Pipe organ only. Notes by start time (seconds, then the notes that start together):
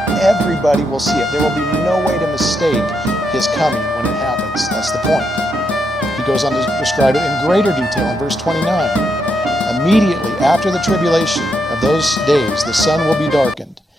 Already playing: D2 A2
3.06 D2 A2
7.01 D2 A2
10.88 D2 A2